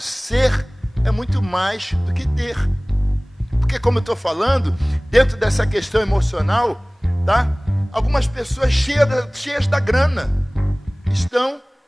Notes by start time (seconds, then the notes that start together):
0.32 G1
0.84 muted fingered electric bass stroke
0.97 A#1
1.29 G2
1.93 F2
2.25 D2
2.56 F#1
2.89 G1
3.40 muted fingered electric bass stroke
3.53 A#1
3.84 G2
4.48 F2
4.80 D2
5.12 F#1
5.44 G1
5.95 muted fingered electric bass stroke
6.08 A#1
6.39 G2
7.04 F2
7.36 D2
7.67 G2
8.00 A1
8.51 muted fingered electric bass stroke
8.63 C2
8.95 A2
9.60 G2
9.91 E2
10.24 F#1
10.56 G1
10.88 muted fingered electric bass stroke
11.07 G2
11.19 F2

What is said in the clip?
Ser é muito mais do que ter. Porque, como eu estou falando, dentro dessa questão emocional, tá? Algumas pessoas cheias cheias da grana estão